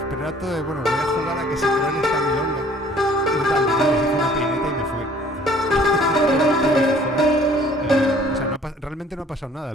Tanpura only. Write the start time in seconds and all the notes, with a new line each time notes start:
Already playing: C2 G2 C3
0.42 G2
1.04 C3
1.66 C3
2.29 C2
2.89 G2
3.53 C3
4.15 C3
4.76 C2
5.37 G2
6.01 C3
6.62 C3
7.22 C2
7.85 G2
8.47 C3